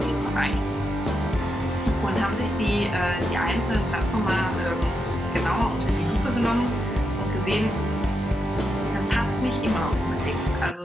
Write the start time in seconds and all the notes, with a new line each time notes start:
Already playing: G2 D4 G4 B4
0.00 B1 D3 G3, snare
0.26 G1 D3 G3, tambourine
0.30 G2
0.39 tambourine
0.51 G1 G2 D3, kick, open hi-hat, tambourine
0.56 G3
0.65 tambourine
0.79 G1 G3 F5
0.83 D3
1.04 D2 G2, snare, open hi-hat, tambourine
1.09 D3 G3 G5
1.33 F1 F3 F4 A4 C5 A5, kick, tambourine, crash
1.37 F2 C3
1.60 F1 F2, tambourine
1.64 C3 F3
1.72 tambourine
1.84 D2 F3, kick, tambourine
1.92 C3
1.98 tambourine
2.12 F1 F2 C3, snare, open hi-hat, tambourine
2.18 F3
2.26 tambourine
2.38 F1 C3 F3, tambourine
2.45 F2
2.51 tambourine
2.66 A1 F2 C3, kick, open hi-hat, tambourine
2.70 F3
2.79 tambourine
2.92 F1 F3
2.97 C3
3.17 F1 F2 C3, open hi-hat, tambourine
3.22 F3, snare
3.47 C2 F3, tambourine
3.51 C3
3.73 F1 F2 C3, kick, open hi-hat, tambourine
3.78 F3
3.86 tambourine
3.98 F1 F3, kick, tambourine
4.06 C3
4.13 tambourine
4.26 A1 F2 C3, snare, open hi-hat, tambourine
4.31 F3
4.41 tambourine
4.52 F1 F3, tambourine
4.56 F2 C3
4.81 F1 F2 C3 F3, kick, open hi-hat
4.94 tambourine
5.07 F1 F3, tambourine
5.14 C3
5.22 tambourine
5.34 C2 F2, snare, open hi-hat, tambourine
5.39 C3 F3
5.49 tambourine
5.62 A1 F3, kick, tambourine
5.68 C3
5.77 tambourine
5.88 G1 G2 D3 D4 G4 B4, kick, crash, tambourine
5.92 G3
6.03 tambourine
6.15 F1 D3 G3, kick
6.28 tambourine
6.39 G1 G2 D3, open hi-hat, tambourine
6.43 G3, snare
6.56 tambourine
6.65 G1 D3 G3, tambourine
6.70 G2
6.81 tambourine
6.93 C2 G2 D3, kick, open hi-hat, tambourine
6.98 G3
7.10 tambourine
7.19 G1 G3
7.24 D3
7.46 G1 G2 D3, tambourine
7.50 G3, snare, open hi-hat
7.73 D2 G3, tambourine
7.78 D3
8.01 G1 G2 D3, kick, open hi-hat, tambourine
8.05 G3
8.16 tambourine
8.28 G1 G3, kick, tambourine
8.32 D3
8.43 tambourine
8.55 B1 G2, snare, open hi-hat, tambourine
8.60 D3 G3
8.83 G1 D3 G3, tambourine
8.89 G2
8.98 tambourine
9.10 G1 G2 D3, kick, open hi-hat, tambourine
9.15 G3
9.23 tambourine
9.37 G1 G3
9.43 D3
9.64 E1 G2, snare, open hi-hat, tambourine
9.68 D3 G3
9.91 F1 C3 F3 F4 A4, kick, tambourine
9.95 F2 C5
10.18 F1 F2 C3, tambourine, crash
10.23 F3
10.33 tambourine
10.46 D2 F3, kick, tambourine
10.51 C3
10.59 tambourine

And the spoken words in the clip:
dem Bereich? Und haben sich die, äh, die einzelnen Plattformen ähm, genauer unter die Lupe genommen und gesehen, das passt nicht immer unbedingt. Also